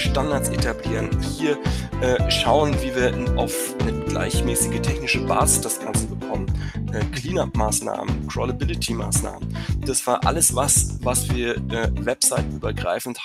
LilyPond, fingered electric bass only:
\new Staff \with { instrumentName = "Fingered electric bass" } { \clef bass \time 4/4 \key a \dorian \tempo 4 = 112 bes,,8 bes,,8. r16 a,,8 g,,8 r8 b,,8 fis,,8 | g,,8 g,,8. r16 c,8 b,,8 r8 d,8 g,,8 | bes,,8 bes,,8. r16 a,,8 a,,8 r8 a,16 a,,16 r16 fis,,16 | g,,8 g,,8. r16 c,8 b,,8 r8 d,8 g,,8 |
bes,,8 bes,,8. r16 a,,8 g,,8 r8 b,,8 fis,,8 | g,,8 g,,8. r16 c,8 b,,8 r8 d,8 g,,8 | }